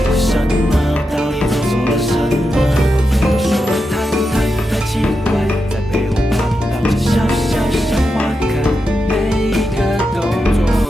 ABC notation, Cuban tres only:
X:1
M:4/4
L:1/8
Q:1/4=133
K:Gm
V:1 name="Cuban tres"
A,2 F D2 A2 F- | F B,2 C G, C2 ^F | A,2 ^F D2 A2 G | z A2 F B F2 B, |
B, E2 C2 A C D- | D A2 F B F2 B, |]